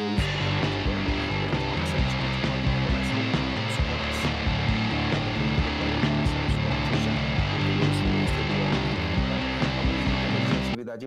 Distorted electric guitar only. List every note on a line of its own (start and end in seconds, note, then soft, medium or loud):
0.00 0.17 G#2 medium
0.00 0.18 G#3 loud
0.18 0.38 G2 medium
0.18 0.39 D3 medium
0.18 0.41 G3 medium
0.39 0.60 G2 medium
0.39 0.61 D3 medium
0.39 0.63 G3 medium
0.61 0.82 G2 medium
0.61 0.84 D3 medium
0.61 0.86 G3 medium
0.83 1.05 G2 medium
0.83 1.06 D3 medium
0.83 1.07 G3 medium
1.06 1.28 G2 loud
1.06 1.30 D3 medium
1.06 1.30 G3 medium
1.29 1.51 G2 medium
1.29 1.51 D3 loud
1.29 1.53 G3 loud
1.52 1.73 G2 medium
1.52 1.74 D3 medium
1.52 1.75 G3 medium
1.74 1.96 G2 medium
1.74 1.97 D3 medium
1.74 1.96 G3 loud
1.97 2.18 C3 medium
1.97 2.19 G3 loud
1.97 2.19 C4 loud
2.19 2.41 C3 medium
2.19 2.42 G3 medium
2.19 2.43 C4 medium
2.42 2.63 C3 medium
2.42 2.64 G3 loud
2.42 2.65 C4 loud
2.64 2.86 C3 medium
2.64 2.88 G3 medium
2.64 2.88 C4 loud
2.88 3.09 C3 loud
2.88 3.10 G3 loud
2.88 3.11 C4 loud
3.10 3.31 C3 medium
3.10 3.33 G3 medium
3.10 3.33 C4 loud
3.33 3.55 C3 medium
3.33 3.56 G3 medium
3.33 3.56 C4 medium
3.56 3.77 C3 medium
3.56 3.78 G3 medium
3.56 3.78 C4 loud
3.77 3.98 D2 loud
3.77 3.99 A2 loud
3.77 4.00 D3 loud
3.98 4.22 D2 medium
3.98 4.22 A2 medium
3.98 4.24 D3 loud
4.22 4.44 D2 medium
4.22 4.45 A2 medium
4.22 4.46 D3 loud
4.44 4.65 D2 medium
4.44 4.66 A2 loud
4.44 4.67 D3 medium
4.67 4.88 D2 loud
4.67 4.89 A2 loud
4.67 4.90 D3 loud
4.89 5.10 D2 medium
4.89 5.12 A2 loud
4.89 5.13 D3 loud
5.11 5.34 D2 medium
5.11 5.35 A2 medium
5.11 5.35 D3 medium
5.35 5.55 D2 medium
5.35 5.57 A2 medium
5.35 5.58 D3 loud
5.57 5.78 D2 medium
5.57 5.80 A2 medium
5.57 5.81 D3 loud
5.80 6.01 D2 medium
5.80 6.01 A2 medium
5.80 6.02 D3 medium
6.02 6.24 D2 medium
6.02 6.25 A2 loud
6.02 6.25 D3 loud
6.25 6.46 D2 medium
6.25 6.47 A2 medium
6.25 6.47 D3 medium
6.47 6.68 D2 medium
6.47 6.69 A2 loud
6.47 6.70 D3 loud
6.69 6.90 D2 medium
6.69 6.91 A2 medium
6.69 6.92 D3 loud
6.91 7.13 D2 medium
6.91 7.14 A2 medium
6.91 7.15 D3 medium
7.14 7.36 D2 medium
7.14 7.37 A2 medium
7.14 7.36 D3 medium
7.37 7.57 G2 medium
7.37 7.57 D3 loud
7.37 7.59 G3 loud
7.58 7.78 G2 medium
7.58 7.80 D3 medium
7.58 7.81 G3 medium
7.80 8.01 G2 medium
7.80 8.02 D3 medium
7.80 8.04 G3 medium
8.02 8.24 G2 medium
8.02 8.25 D3 medium
8.02 8.25 G3 medium
8.25 8.48 G2 loud
8.25 8.49 D3 medium
8.25 8.49 G3 loud
8.49 8.71 G2 medium
8.49 8.72 D3 loud
8.49 8.73 G3 loud
8.72 8.92 G2 loud
8.72 8.93 D3 medium
8.72 8.94 G3 loud
8.94 9.15 G2 medium
8.94 9.16 D3 medium
8.94 9.15 G3 medium
9.15 9.37 C3 loud
9.15 9.38 G3 loud
9.15 9.39 C4 loud
9.38 9.58 C3 medium
9.38 9.59 G3 loud
9.38 9.60 C4 medium
9.59 9.81 C3 medium
9.59 9.82 G3 medium
9.59 9.83 C4 loud
9.82 10.05 C3 medium
9.82 10.06 G3 medium
9.82 10.07 C4 medium
10.06 10.28 C3 loud
10.06 10.28 G3 loud
10.06 10.29 C4 loud
10.29 10.49 C3 medium
10.29 10.50 G3 medium
10.29 10.51 C4 medium
10.50 10.72 C3 medium
10.50 10.72 G3 medium
10.50 10.73 C4 medium